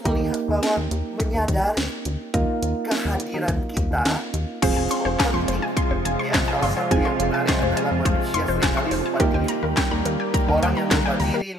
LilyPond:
<<
  \new Staff \with { instrumentName = "Synth arpeggio sound" } { \time 4/4 \key f \dorian \tempo 4 = 105 r1 | r1 | c''16 aes''16 c'''16 c''16 aes''16 c'''16 c''16 aes''16 c'''16 c''16 aes''16 c'''16 c''16 aes''16 c'''16 c''16 | aes''16 c'''16 c''16 aes''16 c'''16 c''16 aes''16 r16 c''16 r16 c'''16 c''16 aes''16 c'''16 c''16 aes''16 |
bes'16 g''16 bes''16 bes'16 g''16 bes''16 bes'16 g''16 bes''16 bes'16 g''16 bes''16 bes'16 g''16 bes''16 bes'16 | }
  \new Staff \with { instrumentName = "Synth keys" } { \time 4/4 \key f \dorian <bes ees' g'>1 | <bes ees' f'>1 | <c' f' aes'>1 | <c' f' aes'>1 |
<bes ees' g'>1 | }
  \new Staff \with { instrumentName = "Analog synth pad" } { \clef bass \time 4/4 \key f \dorian r1 | r1 | <c f aes f'>1~ | <c f aes f'>1 |
<ees g bes g'>1 | }
  \new Staff \with { instrumentName = "Analog synth bass" } { \clef bass \time 4/4 \key f \dorian ees,16 ees,16 r16 ees,16 r16 ees,16 ees,16 r8 ees,16 ees,16 r16 d,16 r16 d,16 r16 | ees,16 r16 ees,16 r8 ees,16 r16 ees16 ees,16 r16 ees,16 ees,16 ees,16 r16 ees,16 r16 | f,,16 f,,16 r16 f,,16 r16 f,,16 f,,16 r8 f,,16 f,,16 r16 g,,16 r16 g,,16 r16 | f,,16 r16 f,,16 r8 f,,16 r16 f,16 f,,16 r16 f,,16 f,,16 f,,16 r16 f,,16 r16 |
ees,16 ees,16 r16 ees,16 r16 ees,16 ees,16 r8 ees,16 ees,16 r16 d,16 r16 d,16 r16 | }
  \new DrumStaff \with { instrumentName = "Drums" } \drummode { \time 4/4 <hh bd>8 hh8 <hh sn>8 hh8 <hh bd>8 <hh bd>8 <hh sn>8 hh8 | <hh bd>8 hh8 <hh sn>8 hh8 <hh bd>8 <hh bd>8 <hh sn>8 hh8 | <cymc hh bd>8 hh8 <hc hh bd sn>8 hh8 <hh bd>8 hh8 <hc hh bd sn>8 hho8 | <hh bd>8 hh8 <hc hh bd sn>8 hh8 <hh bd>8 hh8 <hc hh bd sn>8 hho8 |
<hh bd>8 hh8 <hc hh bd sn>8 hh8 <hh bd>8 hh8 <hc hh bd sn>8 hho8 | }
>>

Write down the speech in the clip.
melihat bahwa menyadari kehadiran kita itu penting. Ya, salah satu yang menarik adalah manusia sering kali lupa diri. Orang yang lupa diri,